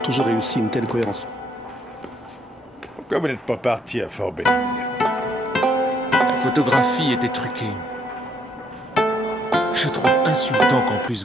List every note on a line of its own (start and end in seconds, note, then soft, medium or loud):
0.00 0.15 A3 medium
0.00 0.70 F4 medium
0.00 1.11 B4 medium
0.20 0.45 C4 medium
4.45 5.01 B3 medium
4.45 5.61 B4 medium
5.00 6.90 A4 medium
5.05 5.59 A3 medium
5.55 6.12 C5 medium
5.63 6.10 C4 medium
6.12 6.21 C4 soft
6.12 6.71 B4 medium
6.12 6.78 C5 soft
6.20 6.74 B3 medium
6.72 8.49 B4 medium
6.77 7.57 B3 medium
8.96 9.48 A3 medium
8.96 10.87 A4 medium
9.52 10.03 F3 medium
9.52 11.08 F4 medium
10.04 10.56 C4 medium
10.04 10.53 C5 medium
10.54 10.68 C5 medium
10.60 11.08 B3 medium
10.60 11.08 B4 medium